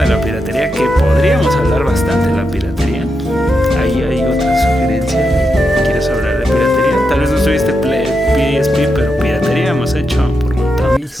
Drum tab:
HH |xxxxxxxx|xxxxxxxx|xxxxxxxx|xxxxxxxx|
SD |r--r--r-|-r--r---|r--r--r-|-r--r---|
BD |o---o--o|o--oo--o|o---o--o|o--oo--o|

HH |xxxxxxxx|xxxxxxxx|
SD |r--r--r-|-r--r---|
BD |o---o--o|o--oo--o|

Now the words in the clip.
de la piratería, que podríamos hablar bastante de la piratería. Ahí hay otra sugerencia, Ley. ¿Quieres hablar de piratería? Tal vez no subiste PSP, pero piratería hemos hecho por montones.